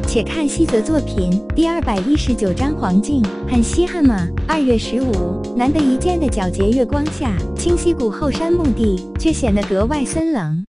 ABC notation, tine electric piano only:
X:1
M:4/4
L:1/8
Q:"Swing 16ths" 1/4=94
K:Gblyd
V:1 name="Tine electric piano"
[A,DEFB]2 [A,DEFe]4 z [A,DEFc] | [A,DFGAB]2 [A,DFGB]4 z [A,DFGc] | [A,DFGA]2 [A,DFGBc]4 z [A,DFGB] | [=G,=DEFB]2 [G,DEFB]4 z [G,DEFB] |]